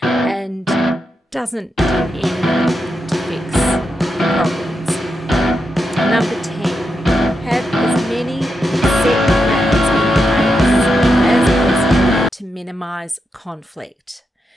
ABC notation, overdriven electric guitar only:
X:1
M:4/4
L:1/8
Q:1/4=137
K:Em
V:1 name="Overdriven electric guitar"
[E,G,B,E] z2 [E,G,B,E] z4 | [E,G,B,E] z2 [E,G,B,E] z4 | [E,G,B,E] z2 [E,G,B,E] z4 | [E,G,B,E] z2 [E,G,B,E] z4 |
[E,G,B,E] z2 [E,G,B,E] z4 | [A,^CEA^c] [A,CEAc] [A,CEAc] [A,CEAc] [A,CEAc] [A,CEAc] [A,CEAc] [A,CEAc] | [G,B,EB] [G,B,EB] [G,B,EB] [G,B,EB] [G,B,EB] [G,B,EB] [G,B,EB] [A,CEA] |]